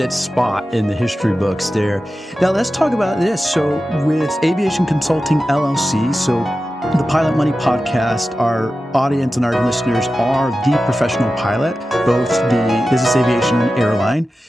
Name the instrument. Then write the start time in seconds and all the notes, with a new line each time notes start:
grand piano
0.01 F#1 F#2 D#5
0.33 C#5
0.43 A#3 C#4 F#4 D#5
0.53 F5
0.84 D#5
1.02 C#5
1.20 F#1 F#2 B4
1.30 A#4
1.60 B3 D#4 G#4 B4
2.36 F1 F2 C#5
2.55 B4
2.76 B3 C#4 G#4 G#5
3.06 F5
3.45 D#5
3.53 F#1 F#2 C#5
3.71 F5
3.91 A#3 C#4 F#4 D#5
4.21 C#5
4.28 A#5
4.48 F#5
4.67 C#1 C#2 G#5
5.05 G#3 C#4 F4
5.23 A#5
5.40 B5
5.57 C#6
5.74 F#1 F#2 A#5
6.13 F#3 C#4 F#4
6.29 G#5
6.46 F#5
6.82 D#1 D#2 A#3 D#4 F#4 F5
7.11 D#5
7.22 B0 B1 B3 D#4 F#4 C#5
7.53 B4
7.64 C#1 C#2 B3 F4 A#4 D#5
7.85 F5
8.07 F#3 F#4 A#4 F#5
8.58 C#3
9.09 F#2
9.52 B1 F#4 B4 D#5
9.73 E5
9.95 B3 F#4 B4 D#5 F#5
10.14 G#5
10.34 A#5
10.53 G#5
10.63 F#5
10.72 B1 B4 C#5 E5
10.90 D#5
11.12 G#3 C#4 E4 G#4 C#5
11.91 A#1 F#4 A#4 C#5
12.10 D#5
12.29 F#3 C#4 E4 A#4 C#5 E5
12.50 F#5
12.69 G#5
12.87 F#5
12.97 E5
13.05 B1 F#4 B4 D#5
13.23 C#5
13.42 F#3 B3 D#4 F#4 B4
13.60 C#5
13.81 D#5
14.00 E5